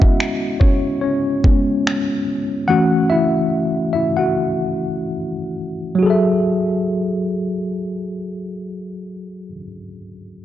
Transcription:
Already playing: G#3 B3 C#4 E4 F#4 D#5 E5 F#5
0.02 kick
0.20 finger snap
0.60 C#4 C#5, kick
1.01 C#4 C#5
1.44 G#3 B3 C#4, kick
1.87 finger snap
2.68 E3 A3 C#4 F#4 F#5
3.10 E4 E5
3.93 E4 E5
4.17 F#4 F#5
5.95 F#3 F#4
6.03 G#4 A4
6.10 E5

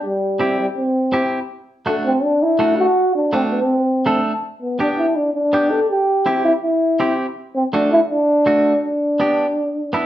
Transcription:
0.04 G3
0.40 C4 E4 G4
0.59 G3
0.77 C4
1.13 C4 E4 G4
1.86 A3 D4 F#4
2.05 C4
2.23 D4
2.42 E4
2.59 A3 D4 F#4
2.78 F#4
3.15 D4
3.33 A3 C4 D4 F#4
3.51 C4
4.06 A3 D4 A4
4.62 B3
4.79 B3 D4 G4
4.98 E4
5.16 D4
5.34 D4
5.53 B3 D4 G4
5.71 A4
5.89 G4
6.26 C4 E4 G4
6.45 E4
6.63 E4
7.00 C4 E4 G4
7.55 C4
7.73 A3 D4 F#4
7.92 E4
8.10 D4
8.46 A3 D4 F#4
8.84 D4
9.20 B3 D4 G4
9.93 B3 D4 E4

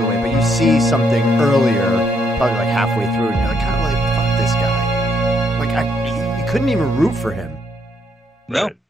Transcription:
Already playing: A#2 C#5 F5 G#5
0.03 A#3
0.31 A#1 A#2 C#5 F5 G#5
0.64 A#3
0.95 A#2
1.24 A#2
1.55 A#3
1.85 A#2
2.15 A#2
2.45 A#2
2.75 A#2
3.05 A#3
3.34 A#1 A#2 C#5 F5 G#5 C#6 F6, impact

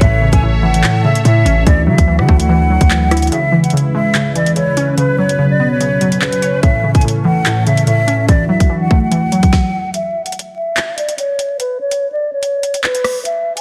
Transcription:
0.01 A1 A2 A3 A4 C#5 E5, kick, closed hi-hat
0.22 C#3
0.33 A1 G#5, kick, closed hi-hat
0.43 A2
0.63 G#1 E3 F#5
0.74 A1, closed hi-hat
0.84 A2, clap
1.04 C#3 E5
1.15 closed hi-hat
1.25 A2 E5, closed hi-hat
1.45 A1 C#4, closed hi-hat
1.67 D2 D3 E3 D4 E4 F#4 D5, kick, closed hi-hat
1.87 D3 F#3 E5
1.98 D2, kick, closed hi-hat
2.08 E3
2.19 D3 F#5, cross-stick
2.29 D2 A3, kick
2.40 F#5, closed hi-hat
2.49 E3
2.70 F#3
2.81 D2, kick, closed hi-hat
2.91 E3, clap, closed hi-hat
3.11 E4, cross-stick, closed hi-hat
3.17 closed hi-hat
3.22 closed hi-hat
3.27 closed hi-hat
3.32 C#3 G#3 E4 B4 E5, closed hi-hat
3.52 E3
3.64 F#5, closed hi-hat
3.70 C#3, closed hi-hat
3.77 closed hi-hat
3.94 G#3 E5
4.15 C#3, clap, closed hi-hat
4.35 E3 D5, closed hi-hat
4.46 closed hi-hat
4.56 C#3 C#5, closed hi-hat
4.77 C#4, closed hi-hat
4.97 B2 C#3 F#3 C#4 B4, closed hi-hat
5.18 F#3 C#5
5.29 closed hi-hat
5.39 C#3
5.50 D5
5.60 B3
5.71 C#5
5.80 C#3, closed hi-hat
6.01 F#3, closed hi-hat
6.12 closed hi-hat
6.22 C#3 B4, clap
6.33 closed hi-hat
6.42 C#5, closed hi-hat
6.63 A2 E3 A4 E5, kick, closed hi-hat
6.84 C#3
6.95 G#5, kick, closed hi-hat
7.01 A2, closed hi-hat
7.08 closed hi-hat
7.25 E3 F#5
7.46 A2, clap, closed hi-hat
7.66 C#3 E5, closed hi-hat
7.77 closed hi-hat
7.87 A2 E5, closed hi-hat
8.08 C#4, closed hi-hat
8.29 D2 D3 E3 E4 F#4 D5, kick, closed hi-hat
8.49 F#3 E5
8.60 kick, closed hi-hat
8.70 E3
8.81 F#5
8.91 A3, kick
9.02 F#5
9.11 E3, closed hi-hat
9.32 F#3, closed hi-hat
9.43 kick, closed hi-hat
9.53 kick, snare
9.94 E5, closed hi-hat
10.26 F#5, closed hi-hat
10.32 closed hi-hat
10.39 closed hi-hat
10.56 E5
10.77 clap, closed hi-hat
10.98 D5, closed hi-hat
11.09 closed hi-hat
11.18 C#5, closed hi-hat
11.39 closed hi-hat
11.60 B4, closed hi-hat
11.81 C#5
11.91 closed hi-hat
12.12 D5
12.33 C#5
12.43 closed hi-hat
12.63 closed hi-hat
12.74 closed hi-hat
12.84 B4, clap
12.95 closed hi-hat
13.04 cross-stick, open hi-hat
13.25 E5, closed hi-hat
13.57 G#5, closed hi-hat

